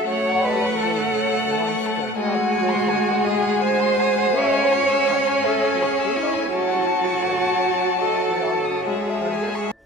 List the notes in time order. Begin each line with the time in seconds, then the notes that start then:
Already playing: E5
0.07 A3 C#5 F#5
0.12 C#5
0.29 F#5
0.44 B4
0.49 A5
0.66 C#6
0.79 A4 A5
0.99 F#5
1.15 C#5
1.33 F#5
1.51 A5
1.69 C#6
1.86 A5
2.02 F#5
2.18 G#3 F#4 D#5 G#5
2.34 F#5
2.51 G#5
2.70 C6
2.90 G#5
3.08 F#5
3.25 G#4 D#5
3.43 F#5
3.62 C5 G#5
3.80 C6
4.00 G#5
4.18 F#5
4.35 C#4 C#5 E5
4.53 G#5
4.72 C#6
4.90 E6
5.08 C#6
5.27 G#5
5.44 A4 E5
5.64 G#5
5.81 G#4 C#6
6.00 E6
6.17 E4 C#6
6.34 G#5
6.51 F#3 F#4 C#5 A5
6.68 F#5
6.87 A5
7.04 C#6
7.22 A5
7.40 F#5
7.60 C#5
7.79 F#5
8.01 A4 D#5
8.21 F#5
8.42 A5
8.65 D#6
8.86 G#3 G#4 C#5 E5
9.10 E5
9.33 G#5
9.55 C#6